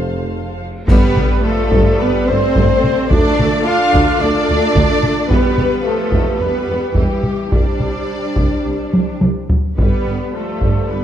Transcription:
Already playing: F1 F2 C4 C5 F5 A5
0.88 G1 G2 G3 B3 G4 B4 D5, concert bass drum, taiko, crash
1.16 G1 G2, taiko mid
1.43 F3 A3 A4
1.72 G1 G2, taiko
1.99 G1 G2 G3 B3 B4
2.26 G1 G2 A3 C4 C5
2.56 G1 G2, taiko
2.84 taiko mid
3.09 D2 D3 A3 D4 F4 A4 D5, taiko
3.38 D2, taiko mid
3.64 D4 F4 F5
3.93 D2, taiko
4.20 D2 A3 D4 D5
4.49 D2
4.75 D2, taiko
5.03 taiko mid
5.27 E1 E2 G3 B3 G4 B4
5.31 taiko
5.57 E1 E2, taiko mid
5.84 F3 A3 A4
6.12 E1 E2, taiko
6.38 E1 E2 G3 B3 B4
6.67 E1 E2
6.95 E1 E2 E3 G3 G4, taiko
7.23 taiko mid
7.51 C2 G3 D4 C5 D5, taiko
7.80 C2, taiko mid
8.36 C2, taiko
8.65 C2
8.93 C2, taiko high
9.21 C2, taiko high
9.50 taiko low
9.77 G1 G2 G3 B3 G4 B4 D5, taiko
10.05 G1 G2
10.33 F3 A3 A4
10.61 G1 G2, taiko
10.89 G1 G2 G3 B3 B4

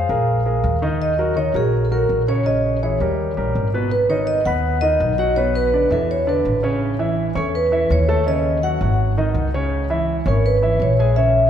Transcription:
Already playing: F5
0.09 A#1 G#3 G#4 A#4
0.45 G#3 G#4 A#4
0.64 D#2
0.82 D#3 D#4 D#5
1.02 D#5
1.18 F#3 F#4 A#4
1.36 D#3 D#4 C#5 D#5
1.54 A#1 F#3 F#4 G#4 A#4
1.85 A4
1.91 F#3 F#4 A#4
2.09 A#1
2.28 C#3 C#4 C#5
2.46 C#3 C#4 C#5 D#5
2.83 E3 E4 G#4 C#5
3.00 D#2 G3 G4 A#4
3.37 A#1 G3 G4 A#4
3.55 G#1
3.74 B2 B3 B4
3.92 B4
4.10 D#3 D#4 C#5 D#5
4.27 D#5
4.45 D#2 B3 B4 F#5 B5
4.81 D#3 D#4 D#5
5.00 B1
5.18 F#3 F#4 D#5 F#5
5.36 B2 B3 B4 C#5
5.55 B4
5.73 D3 D4 D5
5.90 E2 E3 E4 A4 E5
6.11 C#5
6.27 D3 D4 B4 D5
6.45 A1
6.63 C#3 C#4 C#5
6.99 E3 E4 E5
7.35 E2 C#4 A4 C#5 C#6
7.55 B4
7.72 E3 E4 E5
7.90 D#2 C#5
8.08 A3 A4 A5
8.26 C#3 C#4 C#5 D#5
8.63 F#3 F#4 F#5
8.81 G#1 F#3 F#4 F#5
9.17 D#3 D#4 D#5
9.34 C#2
9.54 C#3 C#4 C#5
9.90 E3 E4 E5
10.26 G#1 C#4 A#4 C#5 C#6
10.46 B4
10.62 E3 E4 E5
10.80 A#1 C#5
10.99 G#3 G#4 G#5
11.16 C#3 C#4 C#5 E5

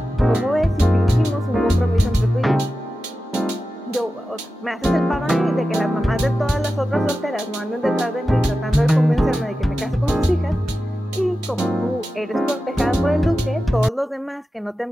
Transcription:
Already playing: C3
0.18 A#2 G#3 A#3 C4 D#4 F#4
0.34 G#2, closed hi-hat
0.63 G2
0.79 F#2 G#3 A#3 C4 D#4 F4, closed hi-hat
1.08 A#2, closed hi-hat
1.24 G#2, closed hi-hat
1.53 C#2 G#3 A#3 C#4 D#4 F4
1.69 F2, closed hi-hat
1.98 G#2, closed hi-hat
2.14 A#2, closed hi-hat
2.43 C#3 G3 A3 C4 D#4 G4
2.59 closed hi-hat
3.04 closed hi-hat
3.33 G3 A3 C4 D#4 F4, closed hi-hat
3.49 closed hi-hat
3.93 closed hi-hat
4.38 closed hi-hat
4.83 F3 G#3 A#3 C4 C#4 F4, closed hi-hat
5.13 C#3
5.28 E3 G3 A#3 C4 E4 G4, closed hi-hat
5.73 G3 A#3 C4 E4 G4, closed hi-hat
6.04 C3
6.19 A#2, closed hi-hat
6.49 G#2, closed hi-hat
6.64 closed hi-hat
6.93 F3 G#3 C4 D#4 G4
7.09 closed hi-hat
7.38 closed hi-hat
7.54 closed hi-hat
7.83 F3 G#3 C4 D#4 G4
7.98 closed hi-hat
8.28 A#2 F3 G#3 C4 D#4 G4
8.44 C3, closed hi-hat
8.73 D3, closed hi-hat
8.88 D#3, closed hi-hat
9.17 C#3 F3 A#3 C4 D#4 G#4
9.33 C3, closed hi-hat
9.63 C#3
9.78 C3, closed hi-hat
9.93 A#2
10.07 G2 F3 A#3 C4 D#4 G#4, closed hi-hat
10.23 F2, closed hi-hat
10.52 G2
10.68 G#2, closed hi-hat
11.13 closed hi-hat
11.43 closed hi-hat
11.58 F#3 A#3 C4 D#4 F4, closed hi-hat
12.03 closed hi-hat
12.33 G#3 C4 C#4 D#4 F4
12.48 closed hi-hat
12.77 G2 G#3 C4 C#4 D#4 F4, closed hi-hat
12.93 F2, closed hi-hat
13.23 G#2
13.38 A2, closed hi-hat
13.67 B2
13.83 A2, closed hi-hat

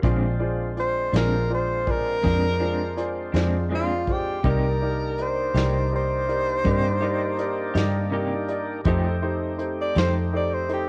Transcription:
0.02 A#1 A#2 G#3 C4 D4 F4 G#4 C5 D5, kick, closed hi-hat
0.39 F4 G#4 C5 D5
0.77 F4 G#4 C5 D5, closed hi-hat
1.12 A#1 G#3 C4 D4 F4 G#4 C5 D5, snare, closed hi-hat
1.17 A#4
1.50 F4 G#4 C5 D5
1.54 C5
1.86 F4 G#4 A#4 C5 D5, kick, closed hi-hat
2.22 F2 A#2 G#3 C4 D4 F4 G#4 C5 D5, kick, snare, closed hi-hat
2.59 G#3 C4 D4 F4 G#4 C5 D5
2.97 F4 G#4 C5 D5, closed hi-hat
3.32 F2 G#3 C4 D4 F4 G#4 C5 D5, snare, closed hi-hat
3.69 A#2 G#3 C4 D4 F4 G#4 C5 D5
3.75 F4
4.07 F4 G#4 C5 D5, kick, closed hi-hat
4.12 G4
4.43 C2 C3 A#3 D4 D#4 G4 A#4 D5, kick, closed hi-hat
4.49 A#4
4.82 D#4 G4 A#4 D5
5.18 D#4 G4 A#4 D5, closed hi-hat
5.22 C5
5.54 C2 A#3 D#4 G4 A#4 D5, snare, closed hi-hat
5.92 D#4 G4 A#4 C5 D5
6.28 D#4 G4 A#4 D5, closed hi-hat
6.64 G2 C3 A#3 D#4 G4 A#4 D5, kick, closed hi-hat
7.01 A#3 D#4 G4 A#4 D5
7.38 D#4 G4 A#4 D5, closed hi-hat
7.74 G2 A#3 D#4 G4 A#4 D5, snare, closed hi-hat
8.10 C3 A#3 D#4 G4 A#4 D5
8.48 D#4 G4 A#4 D5, closed hi-hat
8.84 F2 F3 A3 C4 D#4 G4 A4 C5, kick, closed hi-hat
9.22 D#4 G4 A4 C5
9.58 D#4 G4 A4 C5, closed hi-hat
9.81 D5
9.95 F2 A3 D#4 G4 A4 C5, snare, closed hi-hat
10.33 D#4 G4 A4 C5 D5
10.54 C5
10.69 D#4 G4 A4 C5, closed hi-hat
10.73 G4

